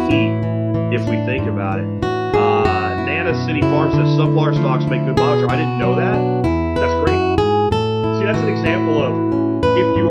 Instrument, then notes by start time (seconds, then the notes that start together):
steel-string acoustic guitar
Already playing: E3 F#4
0.10 A2 E3 E4
0.43 E3
0.74 E3
1.07 D4
1.38 G#2
1.72 E3
2.02 A2 F#4
2.34 G#2 G#4
2.65 F#2 F#4
2.98 E4
3.29 B2
3.61 C#3 E4
3.93 D3
4.26 A3
4.56 F3 A3
4.87 E4
5.17 B2 G#4
5.49 F#4
5.82 F#3 D4
6.14 D4
6.44 E2 E4
6.76 B4
7.07 F#2 F#4
7.38 G#2 G#4
7.71 A2 A4
8.04 E4
8.34 E3 F#4
8.66 E4
8.98 E3
9.32 C#4
9.63 A2 B4
9.96 G#2